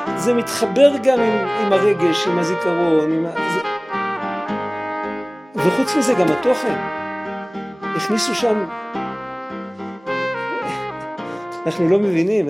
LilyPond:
<<
  \new Staff \with { instrumentName = "Trumpet" } { \time 2/4 \key ees \major \tempo 4 = 108 g'4. r8 | f''8 c''8 c''8 c''8 | d''4. r8 | ees''8 c''8 bes'8 f'8 |
aes'4. r8 | d''8 c''8 aes'8 g'8~ | g'4. r8 | r2 |
r2 | r2 | r2 | }
  \new Staff \with { instrumentName = "Trumpet" } { \time 2/4 \key ees \major e'4. r8 | bes'8 aes'8 g'8 aes'8 | bes'4. r8 | bes'8 aes'8 g'8 d'8 |
ees'4. r8 | bes'8 aes'8 f'8 ees'8~ | ees'4. r8 | g'8 f'8 ees'8 bes8 |
c'4. r8 | c''8 bes'8 aes'8 ees'8 | f'4. r8 | }
  \new Staff \with { instrumentName = "Nylon-string guitar" } { \time 2/4 \key ees \major <c g bes e' g'>8 r8 <g bes e' g'>8 <g bes e' g'>8 | <c f c' f' aes'>8 r8 <f c' f' aes'>8 r8 | <bes, d f bes d' bes'>8 r8 <f bes d' bes'>8 <f bes d' bes'>8 | <ees g bes ees' g'>8 r8 <g bes ees' g'>8 <g bes ees' g'>8 |
<aes, ees aes c' ees' aes'>8 r8 <aes c' ees' aes'>8 r8 | <bes, d f bes d' aes'>8 r8 <f bes d' aes'>8 r8 | <ees g bes ees' g'>8 r8 <g bes ees' g'>8 <g bes ees' g'>8 | <ees g bes ees' g'>8 r8 <g bes ees' g'>8 r8 |
<c g bes e' g'>8 r8 <g bes e' g'>8 <g bes e' g'>8 | <c f c' f' aes'>8 r8 <f c' f' aes'>8 r8 | <bes, d f bes d' bes'>8 r8 <f bes d' bes'>8 <f bes d' bes'>8 | }
  \new Staff \with { instrumentName = "Upright bass" } { \clef bass \time 2/4 \key ees \major c,4 g,4 | c,4 c,4 | bes,,4 d,4 | ees,4 bes,,4 |
aes,,4 ees,4 | bes,,4 d,4 | ees,8 g,8 f,8 ees,8 | ees,4 d,4 |
c,4 g,4 | c,4 c,4 | bes,,4 c,8 d,8 | }
>>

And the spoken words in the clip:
זה מתחבר גם עם, עם הרגש, עם הזיכרון, עם ה... זה... וחוץ מזה גם התוכן. הכניסו שם... אנחנו לא מבינים